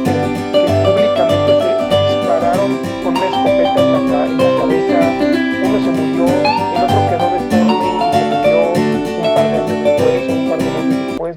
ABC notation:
X:1
M:4/4
L:1/8
Q:"Swing" 1/4=193
K:G
V:1 name="Clean electric guitar"
z3 d e d d e | d d e d d4 | z4 _b g d g | d ^c =c _B c B G D |
G D E2 z4 | z _b2 =f g f g z | z _b2 =f f f d z | z3 e4 d |
B c4 z3 |]
V:2 name="Steel-string acoustic guitar"
[G,,D,G,B,DG] [G,B,DG] [G,B,DG] [G,B,DG] [G,,D,G,B,DG] [G,B,DG] [G,B,DG] [G,B,DG] | [G,,D,G,B,DG] [G,B,DG] [G,B,DG] [G,B,DG] [G,,D,G,B,DG] [G,B,DG] [G,B,DG] [G,B,DG] | [C,G,CEG] [CEG] [G,CEG] [CEG] [C,G,CEG] [CEG] [G,CEG] [CEG] | [C,G,CEG] [CEG] [G,CEG] [CEG] [C,G,CEG] [CEG] [G,CEG] [CEG] |
[C,G,CEG] [CEG] [G,CEG] [CEG] [C,G,CEG] [CEG] [G,CEG] [CEG] | [G,,D,G,B,DG] [G,B,DG] [G,B,DG] [G,B,DG] [G,,D,G,B,DG] [G,B,DG] [G,B,DG] [G,B,DG] | [D,A,DFA] [DFA] [A,DFA] [DFA] [D,A,DFA] [DFA] [A,DFA] [DFA] | [D,A,DFA] [DFA] [A,DFA] [DFA] [D,A,DFA] [DFA] [A,DFA] [DFA] |
[C,G,CEG] [CEG] [G,CEG] [CEG] [C,G,CEG] [CEG] [G,CEG] [CEG] |]